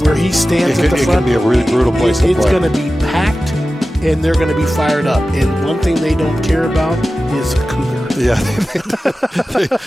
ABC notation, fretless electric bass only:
X:1
M:4/4
L:1/16
Q:"Swing 16ths" 1/4=112
K:D
V:1 name="Fretless electric bass" clef=bass
A,,,2 A,,,2 z A,, z A,,, C,,2 z3 A,,, =C,, ^C,, | D,,3 C,, z D,, z E,, z D,, D,2 z D,, D,, _E,, | E,,2 E,,2 z E, z E,, F,,2 z3 E,, A,,, _B,,, | B,,,3 A,,, z B,,, z C,, z B,,, B,,2 z B,,, G,,, ^G,,, |]